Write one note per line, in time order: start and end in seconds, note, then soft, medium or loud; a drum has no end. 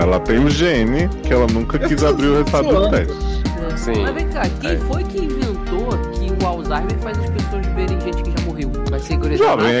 0.00 5.87 D#3 medium
0.00 1.94 G#3 medium
0.00 1.94 C4 medium
0.00 1.70 C4 medium
0.00 1.70 D#4 medium
0.00 1.70 G#4 medium
0.00 1.96 A#4 medium
0.00 1.70 D#5 medium
0.00 kick loud
0.00 closed hi-hat medium
0.13 0.38 G#4 medium
0.13 closed hi-hat soft
0.26 0.35 D#1 medium
0.26 closed hi-hat medium
0.38 0.48 G#1 medium
0.38 closed hi-hat soft
0.50 kick loud
0.50 snare loud
0.50 closed hi-hat medium
0.62 closed hi-hat soft
0.75 0.85 D#1 medium
0.75 closed hi-hat medium
0.87 0.97 D#1 medium
0.87 1.12 G4 medium
0.87 closed hi-hat soft
0.99 kick loud
0.99 closed hi-hat medium
1.12 closed hi-hat soft
1.24 1.34 C2 medium
1.24 1.49 D#4 medium
1.24 closed hi-hat medium
1.36 1.46 C2 medium
1.36 snare soft
1.36 closed hi-hat soft
1.48 kick loud
1.48 snare loud
1.48 closed hi-hat medium
1.61 1.71 D#1 medium
1.61 1.86 D#4 medium
1.61 closed hi-hat soft
1.73 1.83 D#1 medium
1.73 1.95 C4 medium
1.73 1.95 D#4 medium
1.73 1.95 G#4 medium
1.73 1.95 D#5 medium
1.73 closed hi-hat soft
1.85 1.95 D#1 medium
1.85 closed hi-hat soft
1.98 5.87 G3 medium
1.98 9.31 A#3 medium
1.98 3.67 A#3 medium
1.98 3.67 D#4 medium
1.98 3.67 G4 medium
1.98 5.87 G4 medium
1.98 2.23 G4 medium
1.98 3.67 D#5 medium
1.98 kick loud
1.98 closed hi-hat medium
2.10 closed hi-hat soft
2.22 2.32 D#1 medium
2.22 closed hi-hat medium
2.35 2.44 D#1 medium
2.35 2.60 D#4 loud
2.35 closed hi-hat soft
2.47 kick loud
2.47 snare loud
2.47 closed hi-hat medium
2.59 closed hi-hat soft
2.72 2.81 A#1 medium
2.72 2.96 D#4 loud
2.72 closed hi-hat medium
2.84 2.94 A#1 medium
2.84 closed hi-hat soft
2.96 kick loud
2.96 closed hi-hat medium
3.08 3.33 G4 medium
3.08 closed hi-hat soft
3.21 3.30 A#1 medium
3.21 closed hi-hat medium
3.33 3.43 A#1 medium
3.33 closed hi-hat soft
3.45 3.70 D#4 medium
3.45 kick loud
3.45 snare loud
3.45 closed hi-hat medium
3.58 3.67 D#1 medium
3.58 closed hi-hat soft
3.70 3.80 D#1 medium
3.70 3.92 A#3 medium
3.70 3.92 D#4 medium
3.70 3.92 G4 medium
3.70 3.92 F5 medium
3.70 closed hi-hat soft
3.82 3.92 D#1 medium
3.82 3.99 F4 medium
3.94 5.64 A#3 medium
3.94 5.64 D#4 medium
3.94 5.64 G4 medium
3.94 5.64 D#5 medium
3.94 kick loud
3.94 closed hi-hat medium
4.07 4.32 G4 medium
4.07 closed hi-hat soft
4.19 4.29 A#1 medium
4.19 closed hi-hat medium
4.31 4.41 D#1 medium
4.31 closed hi-hat soft
4.44 kick loud
4.44 snare loud
4.44 closed hi-hat medium
4.56 closed hi-hat soft
4.68 4.78 A#1 medium
4.68 closed hi-hat medium
4.81 4.90 A#1 medium
4.81 5.06 G4 medium
4.81 closed hi-hat soft
4.93 kick loud
4.93 closed hi-hat medium
5.05 closed hi-hat soft
5.17 5.27 D#1 medium
5.17 5.42 G4 medium
5.17 closed hi-hat medium
5.30 5.40 D#1 medium
5.30 snare soft
5.30 closed hi-hat soft
5.42 kick loud
5.42 snare loud
5.42 closed hi-hat medium
5.54 5.64 D#1 medium
5.54 5.79 G4 loud
5.54 closed hi-hat soft
5.67 5.76 D#1 medium
5.67 5.88 A#3 medium
5.67 5.88 D#4 medium
5.67 5.88 G4 medium
5.67 5.88 F5 medium
5.67 closed hi-hat soft
5.79 5.89 D#1 medium
5.79 closed hi-hat soft
5.91 9.32 D3 medium
5.91 9.32 F3 medium
5.91 7.60 A#3 medium
5.91 7.60 D4 medium
5.91 9.32 F4 medium
5.91 7.60 F4 medium
5.91 6.16 A#4 loud
5.91 7.60 D5 medium
5.91 kick loud
5.91 closed hi-hat medium
6.04 closed hi-hat soft
6.16 6.26 A#1 medium
6.16 closed hi-hat medium
6.28 6.38 A#1 medium
6.28 6.53 G4 loud
6.28 closed hi-hat soft
6.40 kick loud
6.40 snare loud
6.40 closed hi-hat medium
6.53 closed hi-hat soft
6.65 6.75 F1 medium
6.65 6.90 G4 loud
6.65 closed hi-hat medium
6.77 6.87 F1 medium
6.77 closed hi-hat soft
6.90 kick loud
6.90 closed hi-hat medium
7.02 7.27 A#4 medium
7.02 closed hi-hat soft
7.14 7.24 F2 medium
7.14 closed hi-hat medium
7.26 7.36 F2 medium
7.26 closed hi-hat soft
7.39 7.64 G4 loud
7.39 kick loud
7.39 snare loud
7.39 closed hi-hat medium
7.51 7.61 A#1 medium
7.51 closed hi-hat soft
7.63 7.73 A#1 loud
7.63 7.85 A#3 medium
7.63 7.85 D4 medium
7.63 7.85 F4 medium
7.63 7.85 F5 loud
7.63 closed hi-hat soft
7.76 7.85 A#1 medium
7.76 7.92 G#4 medium
7.88 9.36 A#3 medium
7.88 9.36 D4 medium
7.88 9.36 F4 medium
7.88 9.36 D5 medium
7.88 kick loud
7.88 closed hi-hat medium
8.00 8.25 A#4 loud
8.00 closed hi-hat soft
8.12 8.22 G#1 medium
8.12 closed hi-hat medium
8.25 8.35 A#1 medium
8.25 closed hi-hat soft
8.37 kick loud
8.37 snare loud
8.37 closed hi-hat medium
8.49 closed hi-hat soft
8.62 8.71 F1 medium
8.62 closed hi-hat medium
8.74 8.84 F1 medium
8.74 8.99 G#4 loud
8.74 closed hi-hat soft
8.86 kick loud
8.86 closed hi-hat medium
8.99 closed hi-hat soft
9.11 9.21 D2 medium
9.11 9.36 F4 medium
9.11 kick medium
9.11 closed hi-hat medium
9.23 9.33 D2 medium
9.23 snare soft
9.23 closed hi-hat soft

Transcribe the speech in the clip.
ela tem o gene que ela nunca quis abrir o resultado teste. É. Sim. Mas vem cá, quem É. foi que inventou que o Alzheimer faz as pessoas verem gente que já morreu? Vai ser Grey's Jovem, Anatomy?